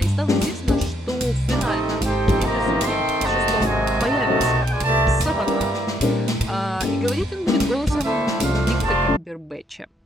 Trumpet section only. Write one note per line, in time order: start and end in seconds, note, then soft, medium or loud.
1.50 1.62 A#3 medium
1.50 1.62 E4 medium
1.50 1.62 G4 medium
1.50 1.62 D5 medium
1.63 2.00 C4 medium
1.63 2.00 G4 medium
1.63 2.00 A4 medium
1.63 1.99 D#5 loud
2.05 2.43 D#4 medium
2.05 2.43 A4 medium
2.05 2.43 C5 medium
2.05 2.43 G5 loud
2.45 2.83 G4 loud
2.45 2.83 C5 medium
2.45 2.83 D#5 loud
2.45 2.83 A#5 loud
2.85 3.23 A4 medium
2.85 3.23 D#5 loud
2.85 3.23 G5 loud
2.85 3.23 C6 loud
3.24 3.63 F#4 loud
3.24 3.63 C5 loud
3.24 3.63 D#5 loud
3.24 3.63 A5 loud
3.65 4.03 F#4 medium
3.65 4.03 C5 medium
3.65 4.03 D#5 medium
3.65 4.03 G#5 loud
4.06 4.64 F#4 loud
4.06 4.64 C5 medium
4.06 4.64 D#5 loud
4.06 4.64 A5 loud
4.63 4.69 G5 medium
4.71 4.83 F4 medium
4.71 4.83 B4 medium
4.71 4.83 D5 medium
4.71 4.83 G#5 medium
4.84 5.20 G4 medium
4.84 5.20 D5 loud
4.84 5.20 E5 medium
4.84 5.20 A5 loud
5.25 6.03 G4 medium
5.25 6.03 D5 medium
5.25 6.03 E5 medium
5.25 6.03 A#5 loud
7.91 7.96 A#3 medium
7.91 7.96 E4 medium
7.91 7.96 G4 medium
7.91 7.96 D5 medium
8.04 8.40 D4 medium
8.04 8.40 A4 medium
8.04 8.39 C5 medium
8.04 8.40 E5 medium
8.43 8.82 D4 medium
8.43 8.82 A4 medium
8.43 8.82 C5 medium
8.43 8.82 F5 medium
8.84 9.17 F4 medium
8.84 9.17 C5 medium
8.84 9.17 D5 medium
8.84 9.17 A5 loud